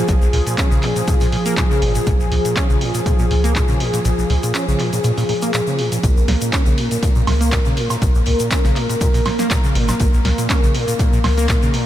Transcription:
Already playing: F3 G#4
0.08 A#1 A#2, kick, closed hi-hat, shaker
0.22 A#1, shaker
0.33 C#2 A#2, open hi-hat
0.46 A#2, closed hi-hat, shaker
0.58 C#4, kick, clap, closed hi-hat, shaker
0.71 A#1 C#3, shaker
0.83 A#2, clap, open hi-hat
0.96 A#2, closed hi-hat, shaker
1.08 A#2, kick, closed hi-hat, shaker
1.20 A#2, open hi-hat, shaker
1.32 A#2, open hi-hat
1.46 A#3, closed hi-hat, shaker
1.57 A#2, kick, clap, closed hi-hat, shaker
1.71 C#3, shaker
1.82 G#1 A#2, open hi-hat
1.95 A#2, closed hi-hat, shaker
2.07 A#1 A#2, kick, closed hi-hat, shaker
2.20 A#1, shaker
2.32 C#2 A#2, open hi-hat
2.45 A#2, closed hi-hat, shaker
2.56 C#4, kick, clap, closed hi-hat, shaker
2.70 A#1 C#3, shaker
2.81 A#2, open hi-hat
2.94 A#2, closed hi-hat, shaker
3.06 A#2, kick, closed hi-hat, shaker
3.19 A#2, shaker
3.31 C#2 A#2, open hi-hat
3.44 A#3, closed hi-hat, shaker
3.55 A#2, kick, clap, closed hi-hat, shaker
3.68 A#2 C#3, shaker
3.80 A#2, open hi-hat
3.94 A#2, closed hi-hat, shaker
4.05 A#1 A#2, closed hi-hat, shaker
4.18 A#1, shaker
4.30 C#2 A#2, open hi-hat
4.43 A#2, closed hi-hat, shaker
4.55 C#4, clap, closed hi-hat, shaker
4.68 A#1 C#3, shaker
4.79 A#2, clap, open hi-hat
4.93 A#2, closed hi-hat, shaker
5.04 A#2, closed hi-hat, shaker
5.17 A#2, open hi-hat, shaker
5.29 A#2, open hi-hat
5.42 A#3, closed hi-hat, shaker
5.54 A#2, clap, closed hi-hat, shaker
5.67 C#3, shaker
5.79 A#2, open hi-hat
5.92 A#2, closed hi-hat, shaker
6.03 A#1 A#2 A#3 A#4, kick, closed hi-hat, ride, shaker
6.17 A#1, shaker
6.28 C#2 A#2, snare, open hi-hat, ride
6.41 A#2, closed hi-hat, shaker
6.53 C#4, kick, snare, clap, closed hi-hat, ride, shaker
6.66 A#1 C#3, ride, shaker
6.78 A#2, open hi-hat, ride
6.91 A#2, closed hi-hat, shaker
7.03 A#2, kick, closed hi-hat, ride, shaker
7.15 A#2, shaker
7.27 C#2 A#2, snare, open hi-hat, high woodblock
7.41 A#3, closed hi-hat, shaker
7.52 A#2, kick, snare, clap, closed hi-hat, ride, shaker
7.65 A#2 C#3, shaker
7.77 A#2, open hi-hat, ride
7.90 A#2, snare, closed hi-hat, high woodblock, shaker
8.02 A#1 A#2, kick, closed hi-hat, ride, shaker
8.15 A#1, shaker
8.26 C#2 A#2, open hi-hat, ride
8.40 A#2, closed hi-hat, shaker
8.51 C#4, kick, snare, clap, closed hi-hat, ride, shaker
8.64 A#1 C#3, snare, shaker
8.76 A#2, clap, open hi-hat, ride
8.89 A#2, closed hi-hat, ride, shaker
9.01 A#2, kick, closed hi-hat, ride, shaker
9.14 A#2, open hi-hat, shaker
9.25 A#2, snare, open hi-hat, ride, high woodblock
9.39 A#3, snare, closed hi-hat, shaker
9.50 A#2, kick, snare, clap, closed hi-hat, ride, shaker
9.64 C#3, shaker
9.75 G#1 A#2, snare, open hi-hat, ride
9.88 A#2, snare, closed hi-hat, high woodblock, shaker
9.99 A#1 A#2, kick, closed hi-hat, ride, shaker
10.13 A#1, shaker
10.25 C#2 A#2, snare, open hi-hat, ride
10.38 A#2, closed hi-hat, shaker
10.50 C#4, kick, snare, clap, closed hi-hat, ride, shaker
10.63 A#1 C#3, ride, shaker
10.75 A#2, open hi-hat, ride
10.88 A#2, closed hi-hat, shaker
10.99 A#2, kick, closed hi-hat, ride, shaker
11.13 A#2, shaker
11.24 C#2 A#2, snare, open hi-hat, high woodblock
11.37 A#3, closed hi-hat, shaker
11.48 A#2, kick, snare, clap, closed hi-hat, ride, shaker
11.62 A#2 C#3, shaker
11.74 A#2, open hi-hat, ride

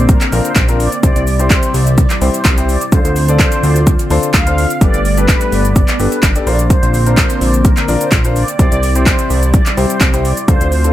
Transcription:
Already playing: A#1 D3 A#3 C4
0.09 A#4, kick, closed hi-hat, shaker
0.21 clap, closed hi-hat, shaker
0.32 A#1 C4 D4 F4 A#4, open hi-hat, shaker
0.45 C5, closed hi-hat, shaker
0.56 A#1, kick, clap, closed hi-hat, shaker
0.68 C4 D4 F4 A#4, closed hi-hat, shaker
0.80 D5, open hi-hat, shaker
0.92 closed hi-hat, shaker
1.03 C2 C3 G3 C4 E4 G4 C5 D5, kick, closed hi-hat, shaker
1.16 C2, closed hi-hat, shaker
1.27 open hi-hat, shaker
1.39 C4 E4 G4 C5, closed hi-hat, shaker
1.50 C5, kick, clap, closed hi-hat, shaker
1.63 closed hi-hat, shaker
1.74 C2 D5, open hi-hat, shaker
1.87 closed hi-hat, shaker
1.98 D5, kick, closed hi-hat, shaker
2.10 clap, closed hi-hat, shaker
2.21 C2 C4 E4 G4 C5, open hi-hat, shaker
2.34 C5, closed hi-hat, shaker
2.45 C2, kick, clap, closed hi-hat, shaker
2.58 C4 E4 G4 C5, closed hi-hat, shaker
2.69 D5, open hi-hat, shaker
2.81 closed hi-hat, shaker
2.92 D2 D3 C4 D4 F4 A4 C5, kick, closed hi-hat, shaker
3.05 D2, closed hi-hat, shaker
3.16 open hi-hat, shaker
3.28 D4 F4 A4 D5, closed hi-hat, shaker
3.39 C5, kick, clap, closed hi-hat, shaker
3.52 closed hi-hat, shaker
3.63 D2 D5, open hi-hat, shaker
3.76 closed hi-hat, shaker
3.87 kick, closed hi-hat, shaker
3.99 closed hi-hat, shaker
4.10 D2 D4 F4 A4 C5, open hi-hat, shaker
4.23 closed hi-hat, shaker
4.34 D2 F5, kick, clap, closed hi-hat, shaker
4.47 D4 F4 A4 C5, closed hi-hat, shaker
4.58 open hi-hat, shaker
4.70 closed hi-hat, shaker
4.81 G1 G3 A3 B3 D4 G4 A4 B4 D5, kick, closed hi-hat, shaker
4.94 G1, closed hi-hat, shaker
5.05 open hi-hat, shaker
5.17 D4 G4 A4 B4, closed hi-hat, shaker
5.28 B4, kick, clap, closed hi-hat, shaker
5.41 closed hi-hat, shaker
5.52 G1 D5, open hi-hat, shaker
5.65 closed hi-hat, shaker
5.76 D5, kick, closed hi-hat, shaker
5.88 clap, closed hi-hat, shaker
5.99 G1 D4 G4 A4 B4, open hi-hat, shaker
6.12 B4, closed hi-hat, shaker
6.23 G1, kick, clap, closed hi-hat, shaker
6.35 D4 G4 A4 D5, closed hi-hat, shaker
6.46 A#1 D3 A#3 C4 D4 F4 A#4 C5 D5, open hi-hat, shaker
6.59 closed hi-hat, shaker
6.70 C5, kick, closed hi-hat, shaker
6.83 A#1, closed hi-hat, shaker
6.94 open hi-hat, shaker
7.06 D4 F4 A#4 C5, closed hi-hat, shaker
7.17 C5, kick, clap, closed hi-hat, shaker
7.30 closed hi-hat, shaker
7.41 A#1 D5, open hi-hat, shaker
7.54 closed hi-hat, shaker
7.64 A#4, kick, closed hi-hat, shaker
7.77 clap, closed hi-hat, shaker
7.88 A#1 D4 F4 A#4 D5, open hi-hat, shaker
8.01 C5, closed hi-hat, shaker
8.12 A#1, kick, clap, closed hi-hat, shaker
8.24 D4 F4 A#4 C5, closed hi-hat, shaker
8.36 D5, open hi-hat, shaker
8.48 closed hi-hat, shaker
8.59 C2 C3 G3 C4 E4 G4 C5 D5, kick, closed hi-hat, shaker
8.72 C2, closed hi-hat, shaker
8.83 open hi-hat, shaker
8.95 C4 E4 G4 C5, closed hi-hat, shaker
9.06 C5, kick, clap, closed hi-hat, shaker
9.19 closed hi-hat, shaker
9.30 C2 D5, open hi-hat, shaker
9.43 closed hi-hat, shaker
9.54 D5, kick, closed hi-hat, shaker
9.66 clap, closed hi-hat, shaker
9.77 C2 C4 E4 G4 C5, open hi-hat, shaker
9.90 C5, closed hi-hat, shaker
10.01 C2, kick, clap, closed hi-hat, shaker
10.13 C4 E4 G4 C5, closed hi-hat, shaker
10.25 D5, open hi-hat, shaker
10.37 closed hi-hat, shaker
10.48 D2 D3 C4 D4 F4 A4 C5, kick, closed hi-hat, shaker
10.61 D2, closed hi-hat, shaker
10.72 open hi-hat, shaker
10.84 D4 F4 A4 C5, closed hi-hat, shaker

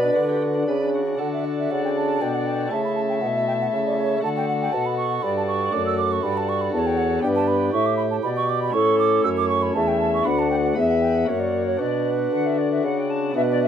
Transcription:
Already playing: B2 B4 D5
0.02 D4
0.15 D3 F#4
0.29 G4
0.41 F#4
0.55 D4
0.67 C#3 B4
0.81 D4
0.94 F#4
1.07 D4
1.15 D4 F#4 A4 F#5
1.19 D3
1.33 E5
1.45 D5
1.59 E5
1.70 C#3 D5 F#5
1.85 G5
1.97 A5
2.21 B2 G5
2.35 F#5
2.47 G5
2.68 A3 E4 A4 A5
2.72 C#3 E5
2.85 B5
2.96 A5
3.09 G5
3.21 B2 F#5
3.35 E5
3.48 G5
3.62 F#5
3.73 C#3 E5
3.86 D5
3.99 C#5
4.19 A3 F#4 A4
4.23 D3 F#5 A5
4.37 G5
4.48 F#5
4.62 G5
4.73 B2 A5
4.86 B5
4.98 C#6
5.22 G2 D5 B5
5.37 A5
5.48 C#6
5.69 A3 F#4 A4 D6
5.73 F#2
5.86 E6
5.98 D6
6.12 C#6
6.23 G2 D5 B5
6.37 A5
6.49 C#6
6.61 B5
6.73 E2 D5 A5
6.78 C#5
6.87 G5
6.97 F#5
7.19 B3 D4 G4 G5
7.23 G2 B4
7.36 A5
7.47 B5
7.72 A2 E5 C#6
7.86 D6
7.97 B5
8.11 A5
8.23 B2 D5 B5
8.37 C#6
8.49 D6
8.62 B5
8.69 A3 C#4 E4
8.73 A2 A4 C#6
8.99 D6
9.24 F#2 C#5 E6
9.37 D6
9.49 C#6
9.63 B5
9.74 E2 E5 A5
9.88 G5
10.00 A5
10.14 C#6
10.21 A3 D4 F#4
10.25 D2 F#5 B5
10.39 A5
10.51 G5
10.64 F#5
10.74 E2 B3 B4 E5
10.89 F#5
11.01 G5
11.15 F#5
11.24 A#3 F#4
11.28 F#2 C#5 E5
11.40 D5
11.67 C#5
11.77 B2 D4 F#4 B4 D5
12.32 D3 F#5
12.45 E5
12.57 D5
12.71 E5
12.84 C#3 F#5
12.97 G5
13.09 A5
13.31 B3 D4 F#4
13.35 B2 B4 E5
13.50 D5
13.62 E5

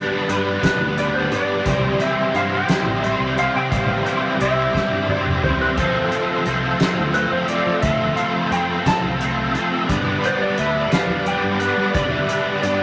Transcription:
Already playing: G3 B3 G4 B4 D5 B5
0.00 D4
0.28 G2 G3 B3 D4 B4, closed hi-hat
0.63 B3 D4 B4, kick, snare, closed hi-hat
0.80 D2
0.97 G3 B3 D4 B4 D5, closed hi-hat
1.14 C5
1.32 G2 B3 D4 B4 D5, closed hi-hat
1.65 C2 C3 E3 G3 C4 E4 C5 G5 C6, kick, closed hi-hat
1.70 C5
2.00 G3 C4 E4 C5 E5, closed hi-hat
2.34 G2 G3 C4 E4 C5 F5, closed hi-hat
2.53 G5
2.69 G3 C4 E4 C5, snare, closed hi-hat
2.86 A1
3.03 G3 C4 E4 C5 E5, closed hi-hat
3.20 C2
3.37 G3 C4 E4 C5 F5, closed hi-hat
3.56 C3 G5
3.70 A1 C3 E3 G3 C4 F5 D6, kick, closed hi-hat
3.75 E4 C5
4.05 G3 C4 E4 C5, closed hi-hat
4.39 C2 G3 C4 E4 C5 E5, closed hi-hat
4.73 G3 C4 E4 C5, kick, snare
4.92 G2
5.07 G3 C4 E4 C5 D5, high tom
5.26 mid tom
5.42 C3 G3 C4 E4 C5, mid tom
5.62 B4
5.76 F2 F3 A3 C4 F4 A4 C5 C6, kick, closed hi-hat, crash
6.11 C4 F4 A4, closed hi-hat
6.45 C2 A3 C4 F4 A4, closed hi-hat
6.79 C4 F4 A4, snare, closed hi-hat
6.98 D2
7.14 A3 C4 F4 A4 B4, closed hi-hat
7.31 F2 C5
7.48 C4 F4 A4 D5, closed hi-hat
7.66 F3
7.82 D2 F3 A3 C4 F4 A4 E5 B5, kick, closed hi-hat
8.16 F4 A4 F5, closed hi-hat
8.21 C4
8.51 F2 A3 C4 F4 G5, closed hi-hat
8.55 A4
8.85 C4 F4 A4 A5, kick, snare, closed hi-hat
9.04 C2 F5
9.20 A3 C4 F4 A4, closed hi-hat
9.54 F3 C4 F4 A4, closed hi-hat
9.88 G2 G3 B3 D4 G4 B4 D5 B5 D6, kick, closed hi-hat
10.22 B3 D4 B4 C5, closed hi-hat
10.42 D5
10.57 D2 G3 B3 D4 B4 E5, closed hi-hat
10.91 B3 D4 B4 F5, snare, closed hi-hat
11.09 E2
11.25 G3 B3 D4 B4 G5, closed hi-hat
11.43 G2
11.59 B3 D4 B4, closed hi-hat
11.77 G3
11.93 E2 G3 B3 D4 B4 D5, kick, closed hi-hat
12.11 E5
12.28 B3 D4 B4, closed hi-hat
12.62 G2 G3 B3 D4 B4 D5, closed hi-hat

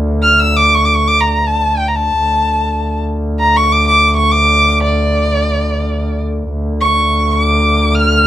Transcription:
Already playing: D2
0.23 F6
0.40 E6
0.57 D6
0.75 C#6
0.85 D6
0.96 C#6
1.08 D6
1.21 A#5
1.47 A5
1.77 G5
1.88 A#5
1.96 A5
2.17 D2
3.39 A#5
3.56 C#6
3.72 D6
3.88 D6
4.17 C#6
4.31 D6
4.84 D5
6.49 D2
6.81 C#6
7.32 D6
7.95 F6

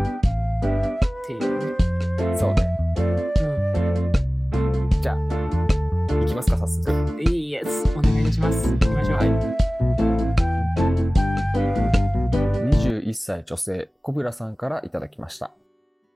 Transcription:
Already playing: G5
0.05 B3 D4 G4, closed hi-hat
0.23 A1 F5, kick, closed hi-hat
0.62 G1 G3 B3 D4 G4 E5, closed hi-hat
0.83 B3 D4 G4, closed hi-hat
1.02 B4, kick, cross-stick, closed hi-hat
1.40 G3 B3 D4 G4 C5, cross-stick, closed hi-hat
1.61 B3 D4 G4, closed hi-hat
1.79 F2, kick, closed hi-hat
2.01 cross-stick
2.18 A3 C4 F4 A4 E5, closed hi-hat
2.39 G2 A3 C4 F4, closed hi-hat
2.57 F2, kick, cross-stick, closed hi-hat
2.79 E2
2.95 F2 A3 C4 F4 A4 D5, closed hi-hat
3.17 A3 C4 F4, closed hi-hat
3.36 kick, closed hi-hat
3.57 G2
3.73 F2 A3 C4 F4 A4, closed hi-hat
3.95 A3 C4 F4, closed hi-hat
4.14 C2, kick, cross-stick, closed hi-hat
4.52 C2 A3 C4 F4 A4, closed hi-hat
4.73 A3 C4 F4, closed hi-hat
4.91 D2, kick, closed hi-hat
5.30 A3 D4 F4 A4, closed hi-hat
5.51 E2 A3 D4 F4, closed hi-hat
5.69 D2, kick, cross-stick, closed hi-hat
5.92 F2
6.08 D2 A3 D4 F4 A4, closed hi-hat
6.29 A3 D4 F4, closed hi-hat
6.47 E2, kick, closed hi-hat
6.87 D2 A3 D4 F4 A4, closed hi-hat
7.07 A3 D4 F4, closed hi-hat
7.26 kick, cross-stick, closed hi-hat
7.64 A3 D4 F4 A4, open hi-hat
7.85 A3 D4 F4, kick, closed hi-hat
8.04 A1 A2, kick, crash
8.24 A2, cross-stick
8.42 E3 A3 C4 E4 A4, closed hi-hat
8.63 B1 A2 B2 A3 C4 E4, closed hi-hat
8.81 A1 A2 C5, kick, cross-stick, closed hi-hat
9.02 G1 G2 A2
9.20 A1 A2 E3 A3 C4 E4 A4 E5, closed hi-hat
9.41 A2 A3 C4 E4, closed hi-hat
9.59 kick, closed hi-hat
9.80 B1 A2 B2
9.98 A1 A2 E3 A3 C4 E4 A4 F5, closed hi-hat
10.18 A2 A3 C4 E4, closed hi-hat
10.37 E2 E3 G5, kick, cross-stick, closed hi-hat
10.58 A2
10.76 F1 F2 E3 A3 C4 E4 A4 A5, cross-stick, closed hi-hat
10.97 A3 C4 E4, closed hi-hat
11.15 G1 G2 G5, kick, closed hi-hat
11.36 G2, cross-stick
11.54 D3 G3 B3 D4 G4 B4 F5, closed hi-hat
11.75 A1 G2 A2 B3 D4 G4, closed hi-hat
11.94 G1 G2, kick, cross-stick, closed hi-hat
12.14 B1 G2 B2
12.32 G1 G2 D3 G3 B3 D4 G4 B4 D5, closed hi-hat
12.54 G2 B3 D4 G4, closed hi-hat
12.72 A1 A2, kick, closed hi-hat

